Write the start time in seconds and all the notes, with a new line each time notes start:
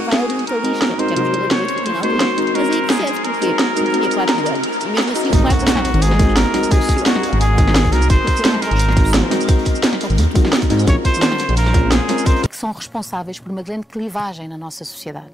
Already playing: G#3 C4 D#4 F#4 A#4, riser
0.13 G#4, snare, closed hi-hat
0.30 closed hi-hat
0.39 closed hi-hat
0.47 A#4, closed hi-hat
0.63 G#3 C4 D#4 F#4 A#4, closed hi-hat
0.82 snare, closed hi-hat
0.98 G#3 C4 D#4 F#4 A#4 C5, closed hi-hat
1.08 closed hi-hat
1.14 C3 G#3 D#4 F#4, closed hi-hat
1.19 A#4
1.34 closed hi-hat
1.51 C#5, snare, closed hi-hat
1.68 closed hi-hat
1.78 closed hi-hat
1.86 C5, closed hi-hat
2.02 G#3 C4 D#4 F#4 A#4 C5, closed hi-hat
2.20 snare, closed hi-hat
2.37 G#3 C4 D#4 F#4 A#4, closed hi-hat
2.47 closed hi-hat
2.53 G#3 C4 D#4 F#4 A#4, closed hi-hat
2.64 shaker
2.73 closed hi-hat, shaker
2.89 G#4, snare, closed hi-hat
2.99 snare, shaker
3.07 closed hi-hat, shaker
3.16 closed hi-hat
3.24 A#4, closed hi-hat
3.34 shaker
3.41 G#3 C4 D#4 F#4 A#4, closed hi-hat, shaker
3.59 snare, closed hi-hat
3.75 G#3 C4 D#4 F#4 A#4, closed hi-hat, shaker
3.86 closed hi-hat
3.92 G#3 C4 D#4 F#4, closed hi-hat
3.96 A#4
4.03 shaker
4.11 closed hi-hat, shaker
4.29 snare, closed hi-hat
4.38 snare, shaker
4.46 closed hi-hat, shaker
4.55 closed hi-hat
4.63 closed hi-hat
4.73 shaker
4.81 closed hi-hat, shaker
4.98 snare, closed hi-hat
5.07 snare, shaker
5.14 G#3 C4 D#4 F#4 A#4, closed hi-hat, shaker
5.25 closed hi-hat
5.31 G#1 G#3 C4 D#4 F#4, kick, closed hi-hat, impact, shaker
5.35 A#4
5.50 F#4, kick, closed hi-hat, shaker
5.60 shaker
5.66 snare, closed hi-hat, shaker
5.77 snare
5.84 snare, closed hi-hat
5.94 G#1, closed hi-hat
6.02 G#4, closed hi-hat, shaker
6.11 snare
6.18 G#3 C4 D#4 F#4 A#4, kick, snare, closed hi-hat, shaker
6.36 G#1 A#4, snare, closed hi-hat, shaker
6.53 G#3 C4 D#4 F#4 A#4, snare, closed hi-hat, open hi-hat
6.63 closed hi-hat, shaker
6.69 G#3 C4 D#4 F#4 G#4, kick, closed hi-hat, shaker
6.73 A#4
6.81 closed hi-hat
6.89 kick, closed hi-hat, shaker
6.98 shaker
7.06 F#4, snare, closed hi-hat, shaker
7.15 snare
7.23 closed hi-hat
7.33 G#1, closed hi-hat
7.41 G#4, closed hi-hat, shaker
7.57 G#3 C4 D#4 F#4 A#4, kick, closed hi-hat, shaker
7.67 snare
7.74 snare, closed hi-hat, shaker
7.85 kick, closed hi-hat
7.92 C2 G#3 C4 D#4 F#4 A#4, snare, closed hi-hat, open hi-hat
8.02 closed hi-hat, shaker
8.08 G#1 G#3 C4 D#4 F#4 C5, kick, closed hi-hat, shaker
8.12 A#4
8.27 kick, closed hi-hat, shaker
8.37 shaker
8.45 snare, closed hi-hat, shaker
8.54 snare
8.62 A#4, snare, closed hi-hat
8.71 G#1, closed hi-hat
8.79 closed hi-hat, shaker
8.89 snare
8.96 G#3 C4 D#4 F#4 A#4, kick, snare, closed hi-hat, shaker
9.14 G#1, snare, closed hi-hat, shaker
9.30 G#3 C4 D#4 F#4 A#4, snare, closed hi-hat, open hi-hat
9.41 closed hi-hat, shaker
9.47 G#3 C4 D#4 F#4, kick, closed hi-hat, shaker
9.51 A#4
9.59 closed hi-hat
9.65 kick, closed hi-hat, shaker
9.75 shaker
9.83 snare, closed hi-hat, shaker
9.93 snare, closed hi-hat
10.01 closed hi-hat
10.10 G#1, closed hi-hat, shaker
10.18 D#2, closed hi-hat, shaker
10.34 G#3 C4 D#4 F#4 A#4, kick, closed hi-hat, shaker
10.45 snare
10.53 snare, closed hi-hat, shaker
10.61 kick, closed hi-hat, shaker
10.69 G#2 G#3 C4 D#4 F#4 A#4, snare, closed hi-hat, open hi-hat
10.79 closed hi-hat, shaker
10.86 A#1 G#3 C4 C#4 F4 A#4 C#5, kick, closed hi-hat, shaker
11.05 C5, kick, closed hi-hat, shaker
11.14 shaker
11.22 snare, closed hi-hat, shaker
11.32 snare
11.38 snare, closed hi-hat
11.49 A#1, closed hi-hat
11.57 A#4, closed hi-hat, shaker
11.66 snare
11.73 G#3 C4 C#4 F4 A#4, kick, snare, closed hi-hat, shaker
11.90 A#1 G#4, snare, closed hi-hat, shaker
12.08 G#3 C4 C#4 F4 A#4, snare, closed hi-hat, open hi-hat
12.18 closed hi-hat, shaker
12.24 G#3 C4 C#4 F4 C5, kick, closed hi-hat, shaker
12.28 A#4
12.36 closed hi-hat